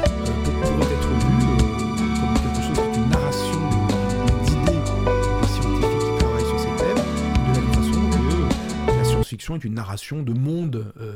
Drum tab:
SH |xxxxxxxxxxxxxxxx|xxxxxxxxxx-xxx-x|xx-xxx-xxxxxxx-x|
SD |----o-------o-o-|----o-------o-o-|----o-------o-o-|
BD |o-------o-------|o-----ooo-------|o-----o-o-------|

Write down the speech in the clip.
euh, peut, pourrait être vue euh, comme quelque chose qui est une narration de, des idées des scientifiques qui travaillent sur ces thèmes, de la même façon que la science-fiction est une narration de mondes